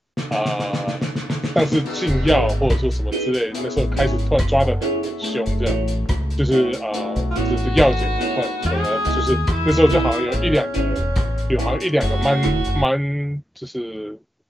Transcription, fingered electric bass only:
2.08 E1
2.29 G#1
2.71 B1
3.77 A1
3.98 G#1
4.40 F#1
5.47 F#1
5.67 A1
6.10 C#2
7.16 B1
7.37 A1
7.79 G#1
8.65 E2
9.06 C#2
9.28 D#2
9.48 E2
9.70 D#2
9.91 B1
10.34 A1
10.76 G#1
10.97 E1
11.17 A1
12.03 F#1
12.45 E1
12.67 F#1

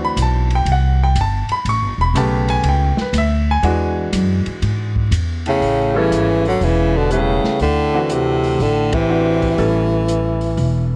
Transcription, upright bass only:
Already playing: D2
0.16 B1
0.65 C2
1.15 G1
1.49 muted upright bass stroke
1.65 A1
1.82 G1
1.98 E1
2.14 B1
2.63 C#2
2.97 muted upright bass stroke
3.13 D2
3.63 E2
4.13 F#2
4.46 muted upright bass stroke
4.62 G#2
5.11 E2
5.61 A1
6.11 G#1
6.61 E1
7.44 muted upright bass stroke
7.60 D2
8.59 A1
9.58 A1
10.57 E1

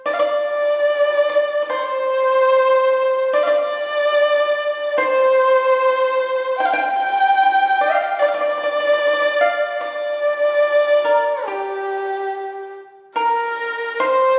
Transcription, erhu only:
0.06 D5
0.13 F5
0.20 D5
1.71 C5
3.34 D5
3.43 F5
3.48 D5
4.90 D5
4.96 C5
6.58 G5
6.65 F5
6.71 G5
8.19 D5
8.28 F5
8.34 D5
9.80 D5
11.46 G4
13.16 A#4
14.00 C5

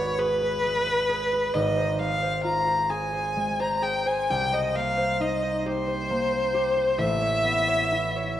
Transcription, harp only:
Already playing: G#1 G#3 F#4 G#4 B4
0.18 G#4
0.41 B4
0.64 G#3
0.87 B4
1.09 G#4
1.33 B4
1.55 G#1
1.77 C5
1.99 G#3
2.22 C5
2.44 F4
2.67 C5
2.90 G#4
3.13 C5
3.36 G#3
3.60 C5
3.82 G#4
4.06 C5
4.30 C2
4.52 C5
4.75 A#3
4.97 C5
5.20 D#4
5.43 C5
5.66 G4
5.87 C5
6.10 A#3
6.33 C5
6.54 G4
6.77 C5
6.98 A1
7.21 C#5
7.44 B3
7.68 C#5
7.92 E4
8.16 C#5

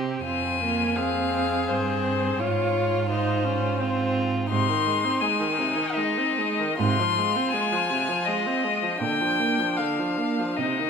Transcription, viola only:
Already playing: C4
0.26 C4
0.61 A#3
0.96 C4
1.70 C4
2.40 F4
3.10 D#4
3.44 C#4
3.80 C4
4.51 C3
4.69 D#3
4.87 G#3
5.04 C4
5.22 G#3
5.40 D#3
5.58 C3
5.76 D#3
5.96 G#3
6.18 C4
6.38 G#3
6.59 D#3
6.80 C3
6.99 F3
7.18 G#3
7.36 C4
7.53 G#3
7.72 F3
7.90 C3
8.08 F3
8.27 G#3
8.46 C4
8.64 G#3
8.82 F3
9.02 D3
9.21 F3
9.39 A#3
9.59 F3
9.79 D3
9.99 F3
10.18 A#3
10.39 F3
10.59 C3
10.79 D#3

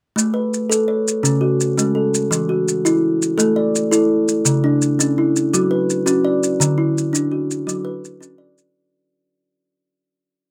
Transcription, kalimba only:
0.16 A3
0.34 B4
0.70 A4
0.88 C#5
1.23 C#3 C#4
1.41 F#4
1.77 G#3 C#4
1.95 A4
2.31 E3
2.49 F#4
2.85 E4
3.38 A3 A4
3.56 D5
3.91 E4 A4
4.45 C#3
4.64 D4
4.99 C#4
5.18 E4
5.54 F#3 F#4
5.71 B4
6.06 C#4 F#4
6.25 D5
6.60 D3
6.78 E4
7.13 D4
7.32 F#4
7.67 F#3 F#4
7.85 B4
8.21 C#4 F#4
8.38 D5

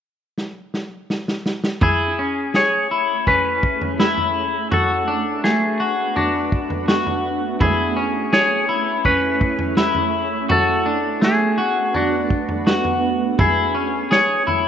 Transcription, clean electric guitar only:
1.82 E4
2.19 C#4
2.55 G#4
2.91 E4
3.27 C#4
4.00 E4
4.71 F#4
5.08 D4
5.44 A3
5.80 F#4
6.16 D4
6.88 F#4
7.60 E4
7.96 C#4
8.33 G#4
8.69 E4
9.05 C#4
9.77 E4
10.49 F#4
10.86 D4
11.22 A3
11.58 F#4
11.94 D4
12.67 F#4
13.39 E4
13.75 C#4
14.11 G#4
14.47 E4

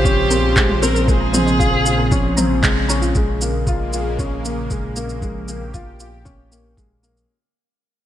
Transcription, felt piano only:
Already playing: G#3 C4 F4
0.05 C#4
0.31 C4
0.56 G#3
0.82 C4
1.08 G#3
1.34 C4
1.59 F4
1.85 F4
2.12 C#4
2.38 C4
2.64 G#3
2.90 C#4
3.16 G#3
3.42 A#3
3.68 F4
3.93 F4
4.19 C#4
4.45 A#3
4.71 G#3
4.97 A#3
5.22 G#3
5.48 A#3
5.74 F4
6.00 F4
6.25 C#4
6.51 A#3
6.77 G#3
7.03 A#3

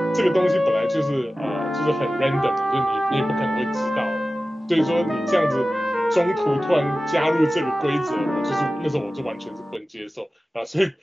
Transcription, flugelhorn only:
Already playing: B4
0.34 C#5
1.49 F4
2.35 G4
3.20 A4
3.75 C5
5.09 D#5
5.28 D5
5.53 B4
5.72 C5
5.94 A#4
6.13 A4
6.36 G#4
6.59 F#4
6.79 G4
6.96 A4
7.20 A#4
7.42 A4
7.63 G4
7.81 F#4
8.08 D#4
8.27 D4
8.51 G4

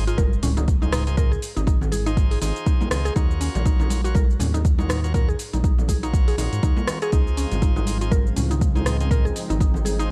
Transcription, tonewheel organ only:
0.08 D#4 F4 G#4 C5
0.82 D#4 F4 G#4 C5
1.07 D#4 F4 G#4 C5
1.18 D#4 F4 G#4 C5
2.06 D#4 F4 G#4 C5
2.42 D#4 F4 G#4 C5
2.91 D#4 F4 G#4 C5
3.16 F4 F#4 A#4 C#5
4.05 F4 F#4 A#4 C#5
4.79 F4 F#4 A#4 C#5
5.04 F4 F#4 A#4 C#5
5.14 F4 F#4 A#4 C#5
6.03 F4 F#4 A#4 C#5
6.38 F4 F#4 A#4 C#5
7.02 F4 F#4 A#4 C#5
7.12 D#4 F4 G#4 C5
8.01 D#4 F4 G#4 C5
8.76 D#4 F4 G#4 C5
9.01 D#4 F4 G#4 C5
9.11 D#4 F4 G#4 C5
10.00 D#4 F4 G#4 C5

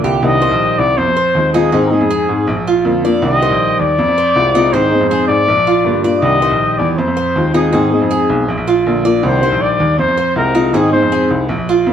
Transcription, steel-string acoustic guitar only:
Already playing: D3 A#3 D4 F4
0.23 C3 D#3 G3 D4 G4
0.41 D#3 G3 G4
0.98 muted steel-string acoustic guitar stroke
1.36 F3 G#3 C4 F4
1.54 F3 G#3 C4 F4
1.73 D#3 G#3 C4 D#4 G#4
1.91 G#3 C4 D#4 G#4
2.49 muted steel-string acoustic guitar stroke
2.85 D3 A#3 D4 F4
3.04 A#3 D4 F4
3.23 C3 D#3 G3 D4 G4
3.41 D#3 G3 G4
3.97 muted steel-string acoustic guitar stroke
4.35 F3 G#3 C4 F4
4.54 F3 G#3 C4 F4
4.73 D#3 G#3 C4 D#4 G#4
4.92 G#3 C4 D#4 G#4
5.48 muted steel-string acoustic guitar stroke
5.85 D3 A#3 D4 F4
6.03 A#3 D4 F4
6.22 C3 D#3 G3 D4 G4
6.41 D#3 G3 G4
6.98 muted steel-string acoustic guitar stroke
7.36 F3 G#3 C4 F4
7.54 F3 G#3 C4 F4
7.73 D#3 G#3 C4 D#4 G#4
7.92 G#3 C4 D#4 G#4
8.49 muted steel-string acoustic guitar stroke
8.86 D3 A#3 D4 F4
9.05 A#3 D4 F4
9.23 C3 D#3 G3 D4 G4
9.41 D#3 G3 D4 G4
9.98 muted steel-string acoustic guitar stroke
10.36 F3 G#3 C4 F4
10.55 F3 G#3 C4 F4
10.73 D#3 G#3 C4 D#4 G#4
10.92 G#3 C4 D#4 G#4
11.49 muted steel-string acoustic guitar stroke
11.88 D3 A#3 D4 F4

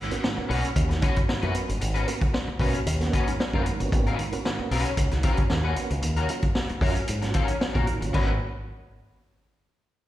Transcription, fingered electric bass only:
0.11 muted fingered electric bass stroke
0.38 muted fingered electric bass stroke
0.50 B1
0.76 D#2
1.29 muted fingered electric bass stroke
1.43 F#2
1.69 G1
1.81 G#1
2.22 muted fingered electric bass stroke
2.48 muted fingered electric bass stroke
2.59 B1
2.86 D#2
3.40 muted fingered electric bass stroke
3.54 F#2
3.80 G1
3.92 G#1
4.33 muted fingered electric bass stroke
4.59 muted fingered electric bass stroke
4.71 B1
4.97 C#2
5.51 D#2
5.91 C#2
6.03 D#2
6.43 muted fingered electric bass stroke
6.70 muted fingered electric bass stroke
6.81 F#2
7.09 G#2
7.62 muted fingered electric bass stroke
7.75 A#2
8.02 G1
8.14 G#1

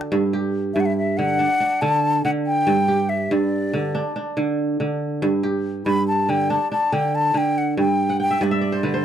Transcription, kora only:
Already playing: D3 D4 F#4 A4
0.12 G2
0.33 G4
0.76 G2
1.19 D3
1.39 D4
1.60 D4
1.82 D3
2.25 D3
2.67 G2
2.88 G4
3.31 G2
3.73 D3
3.95 D4
4.16 D4
4.37 D3
4.80 D3
5.22 G2
5.43 G4
5.86 G2
6.29 D3
6.50 D4
6.72 D4
6.92 D3
7.34 D3
7.77 G2
8.09 F#5
8.20 G5
8.31 E5
8.41 G2 D5
8.51 E5
8.61 D5
8.72 C5
8.83 D3 B4
8.94 C5

